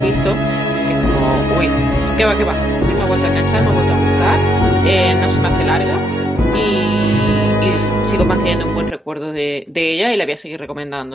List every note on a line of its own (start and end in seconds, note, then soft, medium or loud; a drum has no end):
0.00 2.78 C#2 medium
0.00 2.82 C#2 loud
0.00 2.64 C#3 medium
0.00 2.78 C#3 medium
0.00 0.10 F#3 medium
0.00 2.80 C#4 loud
0.00 0.13 D#4 loud
0.00 2.78 G#4 medium
0.00 2.81 G#4 medium
0.00 0.15 G#4 medium
0.00 2.79 C#5 loud
0.00 0.13 D#5 loud
0.00 0.17 D#5 loud
0.00 0.16 D#5 medium
0.00 0.15 E5 medium
0.00 2.81 G#5 loud
0.00 taiko mid medium
0.14 2.64 E3 medium
0.14 1.04 E4 loud
0.14 0.30 E4 medium
0.14 0.31 C#5 medium
0.14 0.29 D#5 medium
0.14 1.03 E5 loud
0.14 taiko medium
0.30 0.45 G#4 medium
0.30 0.45 D#5 medium
0.30 0.44 E5 medium
0.44 0.59 E4 medium
0.44 0.59 C#5 medium
0.44 0.58 D#5 medium
0.59 0.75 G#4 medium
0.59 0.75 D#5 medium
0.59 0.74 E5 medium
0.74 0.89 E4 medium
0.74 0.89 C#5 medium
0.74 0.89 D#5 medium
0.88 1.04 G#4 medium
0.88 1.04 D#5 medium
0.88 1.04 E5 medium
1.03 1.91 D#4 loud
1.03 1.18 E4 medium
1.03 1.17 C#5 medium
1.03 1.92 D#5 loud
1.03 1.94 D#5 loud
1.03 1.18 D#5 medium
1.03 taiko loud
1.18 1.34 G#4 medium
1.18 1.34 D#5 medium
1.18 1.33 E5 medium
1.34 1.49 E4 medium
1.34 1.49 C#5 medium
1.34 1.49 D#5 medium
1.48 1.64 G#4 medium
1.48 1.64 D#5 medium
1.48 1.63 E5 medium
1.62 1.77 E4 medium
1.62 1.76 C#5 medium
1.62 1.77 D#5 medium
1.77 1.93 G#4 medium
1.77 1.93 D#5 medium
1.77 1.93 E5 medium
1.77 taiko mid medium
1.91 2.23 C#4 loud
1.91 2.07 E4 medium
1.91 2.22 C#5 loud
1.91 2.07 C#5 medium
1.91 2.22 C#5 loud
1.91 2.08 D#5 medium
1.91 taiko loud
2.07 2.22 G#4 medium
2.07 2.22 D#5 medium
2.07 2.23 E5 medium
2.21 2.36 E4 medium
2.21 2.36 C#5 medium
2.21 2.37 D#5 loud
2.37 2.52 G#4 medium
2.37 2.52 D#5 medium
2.37 2.53 E5 medium
2.51 2.79 D#4 loud
2.51 2.67 E4 medium
2.51 2.66 C#5 medium
2.51 2.84 D#5 loud
2.51 2.79 D#5 loud
2.51 2.68 D#5 medium
2.65 2.81 G#4 medium
2.65 2.81 D#5 medium
2.65 2.83 E5 medium
2.80 6.40 F#1 loud
2.80 6.38 F#1 loud
2.80 6.38 F#2 loud
2.80 6.34 C#3 loud
2.80 6.34 F#3 loud
2.80 6.34 C#4 loud
2.80 3.71 C#4 loud
2.80 2.95 F#4 medium
2.80 6.37 A#4 loud
2.80 6.21 A#4 loud
2.80 6.34 C#5 loud
2.80 2.95 C#5 medium
2.80 3.70 C#5 loud
2.80 3.73 C#5 loud
2.80 6.38 F#5 loud
2.80 2.97 A#5 medium
2.80 taiko loud
2.95 3.11 A#4 medium
2.95 3.12 F#5 medium
3.10 3.26 F#4 medium
3.10 3.26 C#5 medium
3.10 3.27 A#5 medium
3.26 3.42 A#4 medium
3.26 3.43 F#5 medium
3.40 3.56 F#4 medium
3.40 3.55 C#5 medium
3.40 3.57 A#5 medium
3.56 3.72 A#4 medium
3.56 3.73 F#5 medium
3.56 taiko mid medium
3.71 3.87 F#4 medium
3.71 4.59 G#4 loud
3.71 3.87 C#5 medium
3.71 4.61 G#5 loud
3.71 4.60 G#5 loud
3.71 3.88 A#5 medium
3.71 taiko medium
3.86 4.02 A#4 medium
3.86 4.02 F#5 medium
4.01 4.16 F#4 medium
4.01 4.16 C#5 medium
4.01 4.16 A#5 medium
4.16 4.31 A#4 medium
4.16 4.33 F#5 medium
4.16 taiko rim soft
4.31 4.47 F#4 loud
4.31 4.46 C#5 medium
4.31 4.47 A#5 medium
4.46 4.61 A#4 medium
4.46 4.62 F#5 medium
4.61 5.47 F#4 loud
4.61 4.75 F#4 loud
4.61 4.75 C#5 loud
4.61 5.48 F#5 loud
4.61 4.75 A#5 medium
4.61 taiko loud
4.74 4.90 A#4 medium
4.74 4.92 F#5 medium
4.90 5.05 F#4 medium
4.90 5.05 C#5 medium
4.90 5.06 A#5 medium
5.06 5.21 A#4 medium
5.06 5.21 F#5 medium
5.20 5.34 F#4 medium
5.20 5.34 C#5 medium
5.20 5.34 A#5 medium
5.35 5.50 A#4 medium
5.35 5.50 F#5 medium
5.35 taiko mid medium
5.48 6.07 F#4 loud
5.48 5.65 F#4 medium
5.48 5.65 C#5 medium
5.48 6.07 F#5 loud
5.48 6.08 F#5 loud
5.48 5.65 A#5 medium
5.48 taiko medium
5.64 5.79 A#4 medium
5.64 5.79 F#5 medium
5.79 5.93 F#4 medium
5.79 5.93 C#5 medium
5.79 5.94 A#5 medium
5.93 6.08 A#4 medium
5.93 6.09 F#5 medium
5.93 taiko rim soft
6.08 6.23 F#4 medium
6.08 6.23 C#5 medium
6.08 6.24 A#5 medium
6.23 6.38 A#4 medium
6.23 6.39 F#5 medium
6.37 8.90 G#1 loud
6.37 8.90 G#2 loud
6.37 8.90 D#3 loud
6.37 8.90 G#3 loud
6.37 8.90 G#3 medium
6.37 6.94 B3 loud
6.37 8.90 G#4 loud
6.37 6.52 G#4 medium
6.37 6.94 B4 loud
6.37 8.90 B4 loud
6.37 6.52 B4 medium
6.37 6.94 B4 loud
6.37 6.52 B4 medium
6.37 8.90 D#5 loud
6.37 8.90 G#5 loud
6.37 taiko loud
6.53 6.67 G#4 medium
6.53 6.66 B4 medium
6.53 6.68 D#5 medium
6.53 taiko rim soft
6.68 6.82 G#4 medium
6.68 6.82 B4 medium
6.68 6.83 B4 medium
6.83 6.97 G#4 medium
6.83 6.97 B4 medium
6.83 6.98 D#5 medium
6.97 7.27 C#4 loud
6.97 7.12 G#4 medium
6.97 7.12 B4 medium
6.97 7.29 C#5 loud
7.13 7.29 G#4 medium
7.13 7.28 B4 medium
7.13 7.28 D#5 medium
7.13 taiko mid medium
7.27 7.89 D#4 loud
7.27 7.44 G#4 medium
7.27 7.44 B4 medium
7.27 7.43 B4 medium
7.27 7.90 D#5 loud
7.27 7.88 D#5 loud
7.27 taiko medium
7.44 7.58 G#4 medium
7.44 7.58 B4 medium
7.44 7.59 D#5 medium
7.44 taiko rim soft
7.58 7.73 G#4 medium
7.58 7.73 B4 medium
7.74 7.89 G#4 medium
7.74 7.89 B4 medium
7.74 7.89 D#5 medium
7.88 8.19 A#3 medium
7.88 8.04 G#4 medium
7.88 8.20 A#4 medium
7.88 8.04 B4 medium
8.04 8.19 G#4 medium
8.04 8.19 B4 medium
8.04 8.19 D#5 medium
8.18 8.90 B3 medium
8.18 8.34 G#4 medium
8.18 8.90 B4 medium
8.18 8.34 B4 medium
8.18 8.90 B4 medium
8.18 8.34 B4 medium
8.18 taiko loud
8.35 8.49 G#4 medium
8.35 8.49 B4 medium
8.35 8.50 D#5 medium
8.50 8.66 G#4 medium
8.50 8.65 B4 medium
8.50 8.66 B4 medium
8.65 8.81 G#4 medium
8.65 8.80 B4 medium
8.65 8.81 D#5 medium
8.81 8.90 G#4 medium
8.81 8.90 B4 medium